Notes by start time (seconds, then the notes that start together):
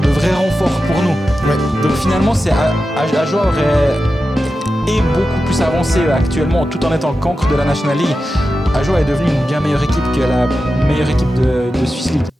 Already playing: G3 C4 D4 G4 C5
0.03 A1 D5, kick, open hi-hat
0.21 muted clean electric guitar stroke
0.35 muted clean electric guitar stroke, open hi-hat
0.50 A1
0.66 muted clean electric guitar stroke, snare, open hi-hat
0.82 D3 G3 C4 G4
0.97 G2, open hi-hat
1.28 muted clean electric guitar stroke, kick, open hi-hat
1.42 D2 D3 G3 C4 G4
1.59 open hi-hat
1.73 A2 D3 G3 C4 G4
1.89 E1, snare, open hi-hat
2.03 F#1 D3 G3 C4 G4
2.19 G1, snare
2.34 A1, floor tom
2.51 A1 A2 E3 A3 C4 E4 A4 C5, kick, open hi-hat
3.13 E5, snare, open hi-hat
3.44 A1 A2 E3 A3 C4 E4, kick
3.74 A1 D5, kick, open hi-hat
4.05 kick
4.20 C2
4.37 C5, snare, open hi-hat
4.66 A2
4.82 A1
4.96 E1 E2 B2 E3 G3 B3 E4 G4 B4, kick, open hi-hat
5.59 snare, open hi-hat
5.74 E1
5.90 A1 E2 B2 E3 G3 B3 E4, kick
6.20 E1, kick, open hi-hat
6.51 kick
6.82 A1, snare, open hi-hat
7.13 G1
7.42 G1 G3 A3 D4 G4 A4 D5, kick, open hi-hat
7.91 C5
8.04 E5, snare, open hi-hat
8.35 G1 G3 A3 D4 G4, kick
8.66 G1 D5, kick, open hi-hat
8.97 kick
9.13 A1
9.27 D5, snare, open hi-hat
9.59 G2
9.75 A#1
9.88 B1 B2 F#3 B3 D#4 F#4 B4, kick, open hi-hat
9.94 D#5
10.51 snare, open hi-hat
10.65 B1
10.82 D#2 B2 F#3 B3 D#4 F#4, kick
11.13 B1, kick, open hi-hat
11.43 kick
11.74 D#2, snare, open hi-hat
12.05 E2, snare
12.20 floor tom